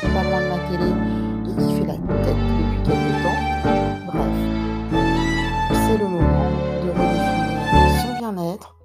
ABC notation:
X:1
M:4/4
L:1/16
Q:1/4=117
K:Dphr
V:1 name="Violin section"
d4 A6 z6 | z6 g2 a2 g6 | z6 a2 =b2 a6 | z6 g4- g a3 ^f2 |]
V:2 name="String section"
z16 | [B,GA]6 [B,GA]6 [B,GA]2 z2 | [^C=EA]6 [CEA]6 [CEA]2 z2 | [D^Fc]6 [^F,Dc]6 [DFc]2 z2 |]
V:3 name="Grand piano" clef=bass
[D,,D,^F,A,DA]6 [A,,,A,,F,A,DA]6 [D,,D,F,A,DA]2 z/2 =E,,/2 =F,,/2 ^F,,/2 | [G,,,G,,G,B,DA]6 [D,,D,G,B,DA]6 [G,,,G,,G,B,DA]2 z2 | [A,,,A,,=E,A,^CA]6 [=E,,,=E,,E,A,CA]6 [A,,,A,,E,A,CA]2 z2 | [D,,D,^F,CDA]6 [A,,,A,,F,CDA]6 [D,,D,F,CDA]2 z2 |]
V:4 name="Upright bass" clef=bass
D,,4- D,,3/2 z/2 A,,,4- A,,,3/2 z/2 D,,3/2 z =E,,,/2 F,,,/2 ^F,,,/2 | G,,,4- G,,,3/2 z/2 D,,4- D,,3/2 z/2 G,,,3/2 z2 z/2 | A,,,4- A,,,3/2 z/2 =E,,,4- E,,,3/2 z/2 A,,,3/2 z2 z/2 | D,,4- D,,3/2 z/2 A,,,4- A,,,3/2 z/2 D,,3/2 z2 z/2 |]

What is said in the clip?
pas loin de ma télé et qui fait la tête depuis quelque temps. Bref, c'est le moment de redéfinir son bien-être,